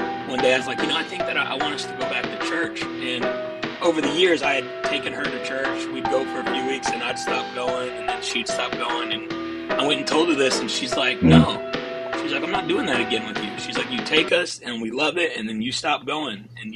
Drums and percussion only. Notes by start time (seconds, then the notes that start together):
0.20 darbuka tek
0.39 snare, ride, darbuka tek
0.61 kick, darbuka tek
0.80 snare, open hi-hat, darbuka tek
1.03 darbuka tek
1.20 kick, ride, darbuka tek
1.60 ride, darbuka tek
1.83 darbuka tek
2.01 ride, darbuka tek
2.23 snare, darbuka tek
2.40 ride, darbuka tek
2.63 kick, darbuka tek
2.81 kick, ride, darbuka tek
3.22 snare, ride, darbuka tek
3.45 darbuka tek
3.63 snare, ride, darbuka tek
3.85 ride, darbuka tek
4.03 ride, darbuka tek
4.25 ride, darbuka tek
4.43 kick, ride, darbuka tek
4.84 ride, darbuka tek
5.06 kick, darbuka tek
5.24 snare, ride, darbuka tek
5.47 darbuka tek
5.65 ride, darbuka tek
5.88 darbuka tek
6.06 kick, ride, darbuka tek
6.47 ride, darbuka tek
6.68 darbuka tek
6.87 snare, ride, darbuka tek
7.09 kick, darbuka tek
7.27 snare, open hi-hat, darbuka tek
7.49 darbuka tek
7.68 kick, ride, darbuka tek
8.08 ride, darbuka tek
8.30 darbuka tek
8.49 ride, darbuka tek
8.71 snare, darbuka tek
8.89 ride, darbuka tek
9.12 kick, darbuka tek
9.30 kick, ride, darbuka tek
9.71 snare, ride, darbuka tek
9.92 darbuka tek
10.11 snare, ride, darbuka tek
10.33 ride, darbuka tek
10.51 ride, darbuka tek
10.74 ride, darbuka tek
10.91 kick, ride, darbuka tek
11.32 ride, darbuka tek
11.55 kick, darbuka tek
11.73 snare, ride, darbuka tek
11.94 darbuka tek
12.13 ride, darbuka tek
12.35 darbuka tek
12.53 kick, ride, darbuka tek
12.75 darbuka tek
12.93 ride, darbuka tek
13.16 darbuka tek
13.35 snare, ride, darbuka tek
13.57 kick, darbuka tek
13.75 snare, ride, darbuka tek
13.98 snare, ride, darbuka tek
14.16 snare, ride, darbuka tek